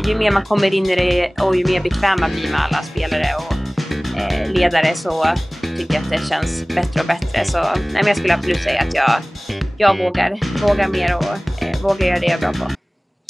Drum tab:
CC |----------------|x---------------|----------------|----------------|
HH |x-xx-xxxx-xx--ox|-xxx-xoxxxxx-xxx|xxxx-xoxxxxx-xxx|xxxx-xoxxxxx-xxx|
SD |----o-------o---|----o----o--o-o-|----o----o--o-o-|----o----o--o-o-|
BD |o-o----oo-----o-|o--o--o-o-o-----|o-o-----o-------|o--o--o-o-o-----|

CC |----------------|----------------|
HH |xxxx-xox--------|xxxx-xoxxxxx-xxx|
SD |----o---------oo|----o----o--o-o-|
BD |o-o-----o-------|o--o--o-o-o-----|